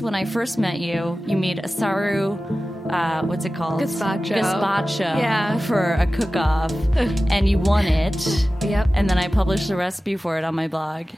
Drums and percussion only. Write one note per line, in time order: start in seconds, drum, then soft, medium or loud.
5.97 kick loud
6.21 closed hi-hat medium
6.45 kick loud
6.69 closed hi-hat medium
6.93 kick loud
7.17 closed hi-hat medium
7.30 closed hi-hat soft
7.41 kick loud
7.65 closed hi-hat medium
7.89 kick loud
8.13 closed hi-hat medium
8.37 kick loud
8.61 closed hi-hat medium
8.85 kick loud
9.09 closed hi-hat medium
9.22 closed hi-hat soft
9.33 kick loud
9.57 closed hi-hat medium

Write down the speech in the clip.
When I first met you, you made a saru. Uh, what's it called? Gazpacho. Gazpacho. Yeah. For a cook-off, and you won it. Yep. And then I published the recipe for it on my blog.